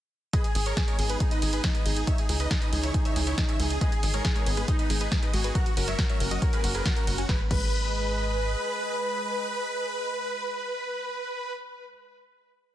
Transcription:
0.33 analog synth pad G#3 B3 D#4, soft synth lead G#4, supersaw synth B4 D#5, grand piano D#5, kick, closed hi-hat
0.44 grand piano G#4, supersaw synth G#4, closed hi-hat
0.55 analog synth bass G#1, grand piano G#4, supersaw synth G#4, open hi-hat, ride
0.66 supersaw synth A#4 C#5, grand piano C#5, closed hi-hat
0.77 supersaw synth G#4, kick, snare, closed hi-hat
0.88 supersaw synth A#4 C#5, grand piano C#5, closed hi-hat
0.99 analog synth bass G#1, grand piano G#4, supersaw synth G#4, open hi-hat, ride
1.09 supersaw synth G#4 B4, grand piano B4, closed hi-hat
1.20 soft synth lead D#4, grand piano G#4, supersaw synth G#4, kick, closed hi-hat
1.31 supersaw synth B4 D#5, grand piano D#5, closed hi-hat
1.42 analog synth bass G#1, grand piano G#4, supersaw synth G#4, open hi-hat, ride
1.53 supersaw synth G#4 B4, grand piano B4, closed hi-hat
1.64 grand piano G#4, supersaw synth G#4, kick, snare, closed hi-hat
1.75 supersaw synth B4 D#5, grand piano D#5, closed hi-hat
1.86 analog synth bass G#1, soft synth lead D#4, grand piano G#4, supersaw synth G#4, open hi-hat, ride
1.97 grand piano G#4, supersaw synth G#4, closed hi-hat
2.07 analog synth pad C#3 E3 C#4 G#4, supersaw synth C#5 E5, grand piano E5, kick, closed hi-hat
2.18 grand piano G#4, supersaw synth G#4, closed hi-hat
2.29 analog synth bass C#2, soft synth lead D#4, grand piano G#4, supersaw synth G#4, open hi-hat, ride
2.40 supersaw synth B4 D#5, grand piano D#5, closed hi-hat
2.51 supersaw synth G#4, kick, snare, closed hi-hat
2.62 supersaw synth B4 D#5, grand piano D#5, closed hi-hat
2.72 analog synth bass C#2, soft synth lead D#4, supersaw synth G#4, grand piano G#4, open hi-hat, ride
2.83 supersaw synth E4 C#5, grand piano C#5, closed hi-hat
2.94 grand piano G#4, supersaw synth G#4, kick, closed hi-hat
3.05 supersaw synth C#5 E5, grand piano E5, closed hi-hat
3.16 analog synth bass C#2, grand piano G#4, supersaw synth G#4, open hi-hat, ride
3.27 supersaw synth E4 C#5, grand piano C#5, closed hi-hat
3.38 grand piano G#4, supersaw synth G#4, kick, snare, closed hi-hat
3.48 supersaw synth C#5 E5, grand piano E5, closed hi-hat
3.59 analog synth bass C#2, grand piano G#4, supersaw synth G#4, open hi-hat, ride
3.70 grand piano G#4, supersaw synth G#4, closed hi-hat
3.81 synth pluck G#3, analog synth pad G#3 B3 D#4, soft synth lead G#4, supersaw synth B4 D#5, grand piano D#5, kick, closed hi-hat
3.92 supersaw synth G#4, grand piano G#4, closed hi-hat
4.03 analog synth bass G#1, synth pluck D#4, grand piano G#4, supersaw synth G#4, open hi-hat, ride
4.14 synth pluck G#3, supersaw synth A#4 C#5, grand piano C#5, closed hi-hat
4.25 synth pluck G#4, supersaw synth G#4, grand piano G#4, kick, snare, closed hi-hat
4.35 synth pluck G#3, supersaw synth A#4 C#5, grand piano C#5, closed hi-hat
4.46 analog synth bass G#1, supersaw synth G#4, grand piano G#4, synth pluck B4, open hi-hat, ride
4.57 synth pluck G#3, supersaw synth G#4 B4, grand piano B4, closed hi-hat
4.68 soft synth lead D#4, supersaw synth G#4, grand piano G#4, synth pluck D#5, kick, closed hi-hat
4.79 supersaw synth B4 D#5, grand piano D#5, closed hi-hat
4.90 analog synth bass G#1, synth pluck G#3, supersaw synth G#4, grand piano G#4, open hi-hat, ride
5.01 synth pluck D#4, supersaw synth G#4 B4, grand piano B4, closed hi-hat
5.12 synth pluck G#3, supersaw synth G#4, grand piano G#4, kick, snare, closed hi-hat
5.23 synth pluck G#4, supersaw synth B4 D#5, grand piano D#5, closed hi-hat
5.33 analog synth bass G#1, synth pluck G#3, soft synth lead F#4, supersaw synth G#4, grand piano G#4, open hi-hat, ride
5.44 supersaw synth G#4, grand piano G#4, synth pluck B4, closed hi-hat
5.55 synth pluck F#3, analog synth pad F#3 A#3 C#4, supersaw synth A#4 F#5, grand piano F#5, kick, closed hi-hat
5.66 grand piano F#4, supersaw synth F#4, closed hi-hat
5.77 analog synth bass F#1, synth pluck C#4, grand piano F#4, supersaw synth F#4, soft synth lead A#4, open hi-hat, ride
5.88 synth pluck F#3, supersaw synth C#5 E5, grand piano E5, closed hi-hat
5.99 supersaw synth F#4, synth pluck F#4, kick, snare, closed hi-hat
6.09 synth pluck F#3, supersaw synth C#5 E5, grand piano E5, closed hi-hat
6.20 analog synth bass F#1, grand piano F#4, supersaw synth F#4, synth pluck A#4, soft synth lead A#4, open hi-hat, ride
6.31 synth pluck F#3, supersaw synth F#4 D#5, grand piano D#5, closed hi-hat
6.42 grand piano F#4, supersaw synth F#4, synth pluck C#5, kick, closed hi-hat
6.53 supersaw synth G#4 B4, grand piano B4, closed hi-hat
6.64 analog synth bass F#1, grand piano F#4, supersaw synth F#4, synth pluck F#5, open hi-hat, ride
6.74 supersaw synth G#4 B4, synth pluck A#4, grand piano B4, closed hi-hat
6.85 synth pluck A#3, grand piano F#4, supersaw synth F#4, kick, snare, closed hi-hat
6.96 synth pluck F#4, supersaw synth F#4 A#4, grand piano A#4, closed hi-hat
7.07 analog synth bass F#1, synth pluck F#3, grand piano F#4, supersaw synth F#4, open hi-hat, ride
7.18 synth pluck C#4, grand piano F#4, supersaw synth F#4, closed hi-hat
7.29 analog synth bass G#1, analog synth pad G#3 G#4 B4 D#5, synth pluck G#3, grand piano B4, soft synth lead B4, supersaw synth B4, kick, snare
7.51 analog synth bass G#1, synth pluck G#3, grand piano B4, supersaw synth B4, soft synth lead B4, kick, crash

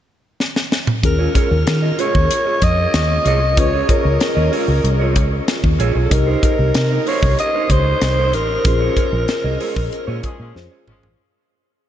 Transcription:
0.40 snare
0.56 snare
0.72 snare
0.87 mid tom
1.03 fingered electric bass D#2, tine electric piano C#4 F4 G#4 A#4, alto saxophone A#4, muted clean electric guitar stroke, kick, closed hi-hat
1.19 clean electric guitar F4 G#4 C#5
1.34 clean electric guitar F4 G#4 C#5, alto saxophone A#4, kick, closed hi-hat
1.51 fingered electric bass D#2, muted clean electric guitar stroke
1.67 fingered electric bass D#3, muted clean electric guitar stroke, snare, closed hi-hat
1.82 clean electric guitar F4 G#4 D#5
1.98 clean electric guitar F4 G#4 C#5, alto saxophone C#5, closed hi-hat
2.14 fingered electric bass D#2, muted clean electric guitar stroke, kick
2.30 muted clean electric guitar stroke, closed hi-hat
2.45 clean electric guitar F4 G#4 C#5
2.61 fingered electric bass F2, alto saxophone D#5, muted clean electric guitar stroke, kick, closed hi-hat
2.77 muted clean electric guitar stroke
2.93 fingered electric bass D#2, muted clean electric guitar stroke, snare, closed hi-hat
3.09 muted clean electric guitar stroke
3.25 fingered electric bass C2, clean electric guitar F4 G#4 C#5, alto saxophone D#5, closed hi-hat
3.41 muted clean electric guitar stroke
3.57 fingered electric bass C#2, tine electric piano C#4 F4 G#4 B4, alto saxophone C#5, muted clean electric guitar stroke, kick, closed hi-hat
3.66 tine electric piano C#5
3.73 clean electric guitar F4 G#4 C#5
3.88 clean electric guitar F4 G#4 C#5, alto saxophone A#4, kick, closed hi-hat
4.04 fingered electric bass C#2, muted clean electric guitar stroke
4.20 muted clean electric guitar stroke, snare, closed hi-hat
4.35 fingered electric bass D#2, clean electric guitar F4 G#4 D#5
4.52 clean electric guitar F4 G#4 C#5, open hi-hat
4.67 fingered electric bass C#2, muted clean electric guitar stroke
4.84 fingered electric bass C2, muted clean electric guitar stroke, closed hi-hat
5.00 clean electric guitar F4 G#4 C#5
5.16 fingered electric bass C#2, muted clean electric guitar stroke, kick, closed hi-hat
5.32 muted clean electric guitar stroke
5.48 muted clean electric guitar stroke, snare, closed hi-hat
5.64 fingered electric bass D#2, muted clean electric guitar stroke, kick
5.79 fingered electric bass A#1, clean electric guitar F4 G#4 C#5, closed hi-hat
5.95 fingered electric bass B1, clean electric guitar F4 G#4 C#5
6.05 alto saxophone A4
6.10 fingered electric bass C2, tine electric piano D#4 G4 A#4 D#5, alto saxophone A#4, muted clean electric guitar stroke, kick, closed hi-hat
6.26 clean electric guitar D#4 A#4 C5
6.42 clean electric guitar D#4 A#4 C5, alto saxophone A#4, kick, closed hi-hat
6.58 fingered electric bass C2, muted clean electric guitar stroke
6.74 fingered electric bass C3, muted clean electric guitar stroke, snare, closed hi-hat
6.90 clean electric guitar D#4 A#4 D#5
7.06 clean electric guitar D#4 A#4 C5, alto saxophone C#5, open hi-hat
7.22 fingered electric bass C2, muted clean electric guitar stroke, kick
7.38 alto saxophone D#5, muted clean electric guitar stroke, closed hi-hat
7.54 clean electric guitar D#4 A#4 C5
7.70 fingered electric bass C#2, alto saxophone C5, muted clean electric guitar stroke, kick, closed hi-hat
7.86 muted clean electric guitar stroke
8.01 fingered electric bass C2, muted clean electric guitar stroke, snare, closed hi-hat
8.17 clean electric guitar D#4 A#4 C5
8.33 fingered electric bass A1, alto saxophone A#4, muted clean electric guitar stroke, closed hi-hat
8.49 muted clean electric guitar stroke
8.64 fingered electric bass A#1, tine electric piano C#4 F4 G#4 C5, muted clean electric guitar stroke, kick, closed hi-hat
8.80 clean electric guitar F4 G#4 C#5
8.96 clean electric guitar F4 G#4 C#5, kick, closed hi-hat
9.12 fingered electric bass A#1, muted clean electric guitar stroke
9.28 muted clean electric guitar stroke, snare, closed hi-hat
9.44 fingered electric bass C2, clean electric guitar F4 G#4 D#5
9.59 clean electric guitar F4 G#4 C#5, open hi-hat
9.76 fingered electric bass A#1, muted clean electric guitar stroke, kick
9.91 muted clean electric guitar stroke, closed hi-hat
10.07 fingered electric bass A#2, clean electric guitar F4 G#4 C#5
10.23 horn section F3 G#3 C#4 G#4, muted clean electric guitar stroke, kick, closed hi-hat
10.39 fingered electric bass A#2, horn section F3 G#3 C#4 G#4, muted clean electric guitar stroke
10.55 fingered electric bass F2, tine electric piano C#4 F4 G#4 C5, muted clean electric guitar stroke, snare
10.71 clean electric guitar F4 G#4 C#5
10.87 fingered electric bass G#1, horn section F3 G#3 C#4 G#4, muted clean electric guitar stroke, mid tom
11.03 fingered electric bass A1, muted clean electric guitar stroke, floor tom

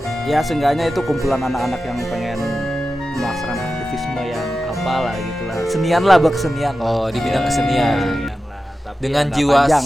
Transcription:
0.00 harpsichord A#2 C#4 F4 A#4
0.04 cello A#2, recorder F5
0.79 harpsichord C#4 F4 A#4, recorder A#4
1.18 harpsichord F3 C4 F4 A#4, recorder C5
1.22 cello F3
1.57 harpsichord C4 F4 A#4, recorder F5
1.97 cello F3, harpsichord F3 C4 F4 A4
2.35 harpsichord C#3 C#4 F4 G#4
2.40 cello C#3, recorder C#5
2.99 recorder A#5
3.14 harpsichord F3 C#4 F4 G#4, recorder G#5
3.19 cello F3
3.53 harpsichord D#3 A#3 D#4 F#4, recorder F#5
3.58 cello D#3
4.16 recorder F5
4.32 harpsichord A#3 D#4 F#4, recorder D#5
4.72 harpsichord F3 C4 A#4, cello F3, recorder F5
5.12 harpsichord C4 A#4, recorder C5
5.51 harpsichord F3 C4 F4, cello F3, recorder A4
5.91 harpsichord A#2 C#4 F4, recorder A4
5.96 cello A#2
6.32 harpsichord C#4 F4, recorder A#4
7.11 harpsichord C#3 G#3 C#4 F4, cello C#3
7.16 recorder F#5
7.20 recorder F5
7.94 recorder A#4

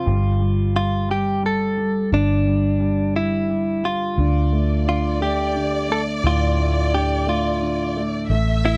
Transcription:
Already playing: clean electric guitar F4
0.06 fingered electric bass G1, grand piano G3
0.40 grand piano G3
0.75 grand piano G3, clean electric guitar F4
1.09 grand piano G3, clean electric guitar G4
1.43 grand piano G3, clean electric guitar A4
1.77 grand piano G3
2.12 fingered electric bass G1, grand piano D3, clean electric guitar D4
2.46 grand piano G3
2.80 grand piano G3
3.16 grand piano G3, clean electric guitar E4
3.49 grand piano G3
3.83 grand piano G3, clean electric guitar F4
4.18 fingered electric bass D2, grand piano D3, violin section D5
4.52 grand piano A3
4.86 grand piano D3, clean electric guitar F4
5.20 grand piano A3, clean electric guitar G4
5.54 grand piano D3
5.88 grand piano A3, clean electric guitar A4
6.23 fingered electric bass D2, grand piano A2, clean electric guitar F4
6.58 grand piano A3
6.93 grand piano D3, clean electric guitar G4
7.26 grand piano A3, clean electric guitar F4
7.61 grand piano D3
7.96 grand piano A3
8.30 fingered electric bass A1, grand piano A3, violin section E5
8.65 grand piano A3, clean electric guitar E4

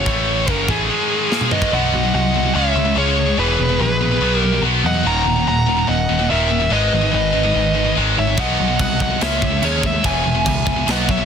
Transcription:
Already playing: lead electric guitar C#5
0.05 picked electric bass A1, distorted electric guitar A2 E3 A3, kick, china
0.47 picked electric bass F#1, distorted electric guitar F#2 C#3 F#3, lead electric guitar A#4, kick, china
0.68 picked electric bass A1, distorted electric guitar A2 E3 A3, lead electric guitar G#4, kick
0.89 distorted electric guitar G#2 D#3 G#3
1.30 distorted electric guitar A#2 F3 A#3, snare
1.41 mid tom
1.51 distorted electric guitar G#2 D#3 G#3, lead electric guitar B4 D#5, mid tom
1.62 kick
1.72 picked electric bass B1, distorted electric guitar B2 F#3 B3, lead electric guitar D#5 F#5
1.93 picked electric bass B1, distorted electric guitar B2 F#3
2.03 distorted electric guitar B2 F#3
2.13 picked electric bass C2, distorted electric guitar B2 F#3, lead electric guitar D#5 F#5
2.34 distorted electric guitar B2 F#3
2.43 distorted electric guitar B2 F#3
2.55 picked electric bass C#2, distorted electric guitar C#3 G#3 C#4, lead electric guitar C#5 E5
2.75 picked electric bass C#2, distorted electric guitar C#3 G#3
2.85 distorted electric guitar C#3 G#3
2.95 picked electric bass C#2, distorted electric guitar C#3 G#3 C#4, lead electric guitar G#4 C#5
3.17 distorted electric guitar C#3 G#3
3.27 distorted electric guitar C#3 G#3
3.37 picked electric bass E1, distorted electric guitar E2 B2 E3, lead electric guitar G#4 B4
3.58 picked electric bass E1, distorted electric guitar E2 B2
3.69 distorted electric guitar E2 B2
3.79 picked electric bass A#1, distorted electric guitar E2 B2, lead electric guitar G#4 B4
4.01 distorted electric guitar E2 B2
4.11 distorted electric guitar E2 B2
4.21 picked electric bass B1, distorted electric guitar B2 F#3 B3
4.36 lead electric guitar G4 A#4
4.42 distorted electric guitar B2 F#3
4.53 distorted electric guitar B2 F#3
4.62 picked electric bass B1, distorted electric guitar B2 F#3 B3
4.83 picked electric bass E2, distorted electric guitar B2 F#3, lead electric guitar D#5 F#5
4.94 distorted electric guitar B2 F#3
5.03 picked electric bass D#1, distorted electric guitar D#2 A#2 D#3, lead electric guitar F#5 A#5
5.25 picked electric bass D#1, distorted electric guitar D#2 A#2
5.36 distorted electric guitar D#2 A#2
5.47 picked electric bass D#1, distorted electric guitar D#2 A#2, lead electric guitar F#5 A#5
5.66 distorted electric guitar D#2 A#2
5.77 distorted electric guitar D#2 A#2
5.87 picked electric bass D#1, distorted electric guitar D#2 A#2, lead electric guitar D#5 F#5
6.09 picked electric bass D#1, distorted electric guitar D#2 A#2
6.19 distorted electric guitar D#2 A#2
6.30 picked electric bass D#1, distorted electric guitar D#2 A#2 D#3, lead electric guitar A#4 E5
6.50 distorted electric guitar D#2 A#2
6.60 distorted electric guitar D#2 A#2
6.70 picked electric bass G#1, distorted electric guitar G#2 D#3 G#3, lead electric guitar B4 D#5
6.91 picked electric bass G#1, distorted electric guitar G#2 D#3
7.01 distorted electric guitar G#2 D#3
7.12 picked electric bass G#1, distorted electric guitar G#2 D#3, lead electric guitar B4 D#5
7.33 distorted electric guitar G#2 D#3
7.43 distorted electric guitar G#2 D#3
7.54 picked electric bass G#1, distorted electric guitar G#2 D#3
7.75 distorted electric guitar G#2 D#3
7.84 distorted electric guitar G#2 D#3
7.95 picked electric bass G#1, distorted electric guitar G#2 D#3 G#3
8.17 picked electric bass G#1, distorted electric guitar G#2 D#3, lead electric guitar C#5 E5
8.27 distorted electric guitar G#2 D#3
8.37 picked electric bass B1, distorted electric guitar B2 F#3 B3, lead electric guitar D#5 F#5, kick, crash
8.58 picked electric bass B1, distorted electric guitar B2 F#3
8.68 distorted electric guitar B2 F#3
8.79 picked electric bass C2, distorted electric guitar B2 F#3, lead electric guitar F#5, kick, crash
8.84 lead electric guitar D#5
9.00 distorted electric guitar B2 F#3, lead electric guitar D#5 F#5, kick
9.10 distorted electric guitar B2 F#3
9.21 picked electric bass C#2, distorted electric guitar C#3 G#3 C#4, lead electric guitar C#5 E5, snare, crash
9.42 picked electric bass C#2, distorted electric guitar C#3 G#3, kick
9.51 distorted electric guitar C#3 G#3
9.62 picked electric bass D#2, distorted electric guitar C#3 G#3 C#4, lead electric guitar G#4 C#5, crash
9.83 distorted electric guitar C#3 G#3, lead electric guitar C#5 E5, kick
9.93 distorted electric guitar C#3 G#3
10.03 picked electric bass E1, distorted electric guitar E2 B2 E3, lead electric guitar E5 G#5, kick, crash
10.25 picked electric bass E1, distorted electric guitar E2 B2
10.35 distorted electric guitar E2 B2
10.45 picked electric bass C#2, distorted electric guitar E2 B2, lead electric guitar E5, kick, crash
10.49 lead electric guitar G#5
10.66 distorted electric guitar E2 B2, kick
10.76 distorted electric guitar E2 B2
10.86 picked electric bass B1, distorted electric guitar B2 F#3 B3, lead electric guitar D#5, snare, crash
10.91 lead electric guitar F#5
11.07 distorted electric guitar B2 F#3, lead electric guitar E5, kick
11.11 lead electric guitar C#5
11.17 distorted electric guitar B2 F#3

